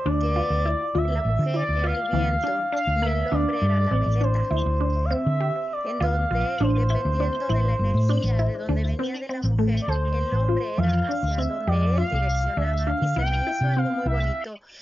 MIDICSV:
0, 0, Header, 1, 4, 480
1, 0, Start_track
1, 0, Key_signature, -1, "minor"
1, 0, Tempo, 596421
1, 45, Time_signature, 11, 3, 24, 8
1, 11625, End_track
2, 0, Start_track
2, 0, Title_t, "Analog synth lead"
2, 0, Program_c, 0, 81
2, 64, Note_on_c, 0, 74, 109
2, 787, Note_on_c, 0, 76, 95
2, 799, Note_off_c, 0, 74, 0
2, 1255, Note_off_c, 0, 76, 0
2, 1258, Note_on_c, 0, 74, 92
2, 1502, Note_on_c, 0, 77, 112
2, 1514, Note_off_c, 0, 74, 0
2, 2212, Note_off_c, 0, 77, 0
2, 2220, Note_on_c, 0, 77, 106
2, 2460, Note_on_c, 0, 76, 104
2, 2472, Note_off_c, 0, 77, 0
2, 2691, Note_on_c, 0, 74, 117
2, 2703, Note_off_c, 0, 76, 0
2, 3411, Note_on_c, 0, 72, 92
2, 3423, Note_off_c, 0, 74, 0
2, 4064, Note_on_c, 0, 77, 71
2, 4076, Note_off_c, 0, 72, 0
2, 4128, Note_on_c, 0, 76, 104
2, 4140, Note_off_c, 0, 77, 0
2, 4609, Note_on_c, 0, 74, 87
2, 4621, Note_off_c, 0, 76, 0
2, 4850, Note_on_c, 0, 77, 97
2, 4862, Note_off_c, 0, 74, 0
2, 5329, Note_on_c, 0, 72, 94
2, 5341, Note_off_c, 0, 77, 0
2, 7483, Note_off_c, 0, 72, 0
2, 7900, Note_on_c, 0, 74, 64
2, 7959, Note_on_c, 0, 72, 95
2, 7971, Note_off_c, 0, 74, 0
2, 8677, Note_on_c, 0, 77, 93
2, 8689, Note_off_c, 0, 72, 0
2, 9161, Note_on_c, 0, 76, 89
2, 9173, Note_off_c, 0, 77, 0
2, 9402, Note_on_c, 0, 74, 88
2, 9414, Note_off_c, 0, 76, 0
2, 9634, Note_off_c, 0, 74, 0
2, 9639, Note_on_c, 0, 77, 105
2, 10114, Note_on_c, 0, 76, 106
2, 10126, Note_off_c, 0, 77, 0
2, 10360, Note_on_c, 0, 77, 94
2, 10372, Note_off_c, 0, 76, 0
2, 10597, Note_off_c, 0, 77, 0
2, 10602, Note_on_c, 0, 79, 119
2, 11090, Note_on_c, 0, 77, 97
2, 11102, Note_off_c, 0, 79, 0
2, 11323, Note_off_c, 0, 77, 0
2, 11328, Note_on_c, 0, 76, 96
2, 11625, Note_off_c, 0, 76, 0
2, 11625, End_track
3, 0, Start_track
3, 0, Title_t, "Synth arpeggio sound"
3, 0, Program_c, 1, 84
3, 45, Note_on_c, 1, 62, 94
3, 169, Note_off_c, 1, 62, 0
3, 288, Note_on_c, 1, 65, 73
3, 411, Note_off_c, 1, 65, 0
3, 525, Note_on_c, 1, 64, 76
3, 649, Note_off_c, 1, 64, 0
3, 763, Note_on_c, 1, 65, 76
3, 1012, Note_off_c, 1, 65, 0
3, 1240, Note_on_c, 1, 64, 73
3, 1365, Note_off_c, 1, 64, 0
3, 1480, Note_on_c, 1, 65, 93
3, 1605, Note_off_c, 1, 65, 0
3, 1719, Note_on_c, 1, 52, 90
3, 1844, Note_off_c, 1, 52, 0
3, 1962, Note_on_c, 1, 62, 87
3, 2087, Note_off_c, 1, 62, 0
3, 2194, Note_on_c, 1, 62, 90
3, 2321, Note_off_c, 1, 62, 0
3, 2434, Note_on_c, 1, 58, 84
3, 2560, Note_off_c, 1, 58, 0
3, 2671, Note_on_c, 1, 62, 81
3, 2923, Note_off_c, 1, 62, 0
3, 3149, Note_on_c, 1, 60, 75
3, 3277, Note_off_c, 1, 60, 0
3, 3389, Note_on_c, 1, 62, 82
3, 3516, Note_off_c, 1, 62, 0
3, 3627, Note_on_c, 1, 64, 77
3, 3755, Note_off_c, 1, 64, 0
3, 3867, Note_on_c, 1, 62, 76
3, 3995, Note_off_c, 1, 62, 0
3, 4107, Note_on_c, 1, 60, 89
3, 4235, Note_off_c, 1, 60, 0
3, 4349, Note_on_c, 1, 67, 84
3, 4600, Note_off_c, 1, 67, 0
3, 4831, Note_on_c, 1, 65, 90
3, 4957, Note_off_c, 1, 65, 0
3, 5075, Note_on_c, 1, 65, 82
3, 5201, Note_off_c, 1, 65, 0
3, 5316, Note_on_c, 1, 62, 92
3, 5441, Note_off_c, 1, 62, 0
3, 5553, Note_on_c, 1, 64, 75
3, 5679, Note_off_c, 1, 64, 0
3, 5796, Note_on_c, 1, 62, 81
3, 5921, Note_off_c, 1, 62, 0
3, 6031, Note_on_c, 1, 64, 86
3, 6282, Note_off_c, 1, 64, 0
3, 6514, Note_on_c, 1, 62, 79
3, 6640, Note_off_c, 1, 62, 0
3, 6753, Note_on_c, 1, 64, 84
3, 6878, Note_off_c, 1, 64, 0
3, 6990, Note_on_c, 1, 62, 86
3, 7117, Note_off_c, 1, 62, 0
3, 7234, Note_on_c, 1, 60, 87
3, 7359, Note_off_c, 1, 60, 0
3, 7478, Note_on_c, 1, 60, 79
3, 7602, Note_off_c, 1, 60, 0
3, 7714, Note_on_c, 1, 57, 81
3, 7840, Note_off_c, 1, 57, 0
3, 7958, Note_on_c, 1, 69, 80
3, 8207, Note_off_c, 1, 69, 0
3, 8440, Note_on_c, 1, 65, 68
3, 8564, Note_off_c, 1, 65, 0
3, 8673, Note_on_c, 1, 52, 78
3, 8799, Note_off_c, 1, 52, 0
3, 8922, Note_on_c, 1, 62, 74
3, 9046, Note_off_c, 1, 62, 0
3, 9158, Note_on_c, 1, 60, 79
3, 9282, Note_off_c, 1, 60, 0
3, 9395, Note_on_c, 1, 67, 84
3, 9520, Note_off_c, 1, 67, 0
3, 9639, Note_on_c, 1, 65, 77
3, 9888, Note_off_c, 1, 65, 0
3, 10118, Note_on_c, 1, 62, 82
3, 10243, Note_off_c, 1, 62, 0
3, 10358, Note_on_c, 1, 62, 80
3, 10482, Note_off_c, 1, 62, 0
3, 10594, Note_on_c, 1, 64, 89
3, 10720, Note_off_c, 1, 64, 0
3, 10838, Note_on_c, 1, 64, 74
3, 10963, Note_off_c, 1, 64, 0
3, 11078, Note_on_c, 1, 60, 75
3, 11203, Note_off_c, 1, 60, 0
3, 11319, Note_on_c, 1, 64, 73
3, 11568, Note_off_c, 1, 64, 0
3, 11625, End_track
4, 0, Start_track
4, 0, Title_t, "Fingered electric bass"
4, 0, Program_c, 2, 33
4, 42, Note_on_c, 2, 38, 97
4, 320, Note_off_c, 2, 38, 0
4, 403, Note_on_c, 2, 38, 77
4, 588, Note_off_c, 2, 38, 0
4, 765, Note_on_c, 2, 38, 101
4, 949, Note_off_c, 2, 38, 0
4, 1005, Note_on_c, 2, 33, 77
4, 1096, Note_off_c, 2, 33, 0
4, 1119, Note_on_c, 2, 50, 80
4, 1305, Note_off_c, 2, 50, 0
4, 1360, Note_on_c, 2, 38, 75
4, 1545, Note_off_c, 2, 38, 0
4, 1714, Note_on_c, 2, 38, 94
4, 1902, Note_off_c, 2, 38, 0
4, 2314, Note_on_c, 2, 38, 80
4, 2594, Note_off_c, 2, 38, 0
4, 2674, Note_on_c, 2, 38, 101
4, 2769, Note_off_c, 2, 38, 0
4, 2912, Note_on_c, 2, 43, 90
4, 3100, Note_off_c, 2, 43, 0
4, 3149, Note_on_c, 2, 33, 86
4, 3246, Note_off_c, 2, 33, 0
4, 3272, Note_on_c, 2, 33, 74
4, 3552, Note_off_c, 2, 33, 0
4, 3629, Note_on_c, 2, 38, 93
4, 3726, Note_off_c, 2, 38, 0
4, 3749, Note_on_c, 2, 38, 92
4, 4122, Note_off_c, 2, 38, 0
4, 4235, Note_on_c, 2, 50, 86
4, 4421, Note_off_c, 2, 50, 0
4, 4834, Note_on_c, 2, 38, 99
4, 5020, Note_off_c, 2, 38, 0
4, 5077, Note_on_c, 2, 34, 76
4, 5170, Note_off_c, 2, 34, 0
4, 5315, Note_on_c, 2, 33, 107
4, 5593, Note_off_c, 2, 33, 0
4, 5675, Note_on_c, 2, 38, 90
4, 5861, Note_off_c, 2, 38, 0
4, 6034, Note_on_c, 2, 33, 100
4, 6220, Note_off_c, 2, 33, 0
4, 6271, Note_on_c, 2, 31, 87
4, 6366, Note_off_c, 2, 31, 0
4, 6389, Note_on_c, 2, 45, 79
4, 6577, Note_off_c, 2, 45, 0
4, 6629, Note_on_c, 2, 33, 78
4, 6817, Note_off_c, 2, 33, 0
4, 6992, Note_on_c, 2, 38, 94
4, 7178, Note_off_c, 2, 38, 0
4, 7592, Note_on_c, 2, 33, 73
4, 7871, Note_off_c, 2, 33, 0
4, 7951, Note_on_c, 2, 38, 81
4, 8230, Note_off_c, 2, 38, 0
4, 8308, Note_on_c, 2, 33, 74
4, 8496, Note_off_c, 2, 33, 0
4, 8678, Note_on_c, 2, 41, 81
4, 8863, Note_off_c, 2, 41, 0
4, 9035, Note_on_c, 2, 38, 67
4, 9221, Note_off_c, 2, 38, 0
4, 9394, Note_on_c, 2, 41, 81
4, 9672, Note_off_c, 2, 41, 0
4, 9757, Note_on_c, 2, 36, 78
4, 10034, Note_off_c, 2, 36, 0
4, 10117, Note_on_c, 2, 38, 86
4, 10395, Note_off_c, 2, 38, 0
4, 10478, Note_on_c, 2, 50, 74
4, 10570, Note_off_c, 2, 50, 0
4, 10595, Note_on_c, 2, 36, 88
4, 10781, Note_off_c, 2, 36, 0
4, 10951, Note_on_c, 2, 48, 75
4, 11139, Note_off_c, 2, 48, 0
4, 11312, Note_on_c, 2, 36, 84
4, 11499, Note_off_c, 2, 36, 0
4, 11625, End_track
0, 0, End_of_file